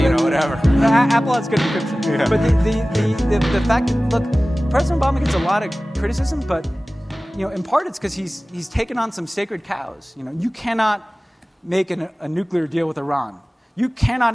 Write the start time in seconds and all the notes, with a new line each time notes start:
Already playing: B1 B2 E3 F#3 G#3 E4 D#5 F#5 G#5
0.18 closed hi-hat
0.41 closed hi-hat
0.63 C#3 E3 G#3 A3 C#4 E4 C#5 A5, kick, closed hi-hat
0.88 closed hi-hat
1.10 closed hi-hat
1.34 closed hi-hat
1.57 snare, closed hi-hat
1.80 closed hi-hat
2.02 E4, closed hi-hat
2.26 A1, closed hi-hat
2.49 kick, closed hi-hat
2.72 closed hi-hat
2.95 A2, closed hi-hat
3.18 A1 B3, closed hi-hat
3.41 snare, closed hi-hat
3.64 B3, closed hi-hat
3.87 A1, closed hi-hat
4.11 closed hi-hat
4.32 C#2 C#3 E3 G#3 B3 D#5 B5, kick, closed hi-hat
4.57 closed hi-hat
4.80 closed hi-hat
5.03 closed hi-hat
5.26 snare, closed hi-hat
5.49 closed hi-hat
5.72 closed hi-hat
5.95 C#2, closed hi-hat
6.18 F#4, kick, closed hi-hat
6.41 F#4, closed hi-hat
6.64 G#1, kick, closed hi-hat
6.88 G#1, closed hi-hat
7.10 E4, snare, closed hi-hat
7.34 G#1, closed hi-hat
7.56 F#4 B4 A5, closed hi-hat
7.80 closed hi-hat
8.01 B2 D#3 F#3 A3 C#4 D#4, kick, closed hi-hat
8.26 closed hi-hat
8.49 F#4, closed hi-hat
8.72 closed hi-hat
8.95 snare, closed hi-hat
9.18 closed hi-hat
9.41 G#5, closed hi-hat
9.64 B1, closed hi-hat
9.87 A4, kick, closed hi-hat
10.10 closed hi-hat
10.33 F#1, kick, closed hi-hat
10.56 B1 B2 D#3 F#3 A3 D#4 A4, closed hi-hat
10.79 F#1 A4, snare, closed hi-hat
11.02 D#2, closed hi-hat
11.25 A1, closed hi-hat
11.49 closed hi-hat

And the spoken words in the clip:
you know, whatever. Apple has good encryption. Yeah. But the, the, the, the, the fact, that, look, President Obama gets a lot of criticism, but you know, in part it's because he's, he's taken on some sacred cows. You know, you cannot make an, a nuclear deal with Iran. You cannot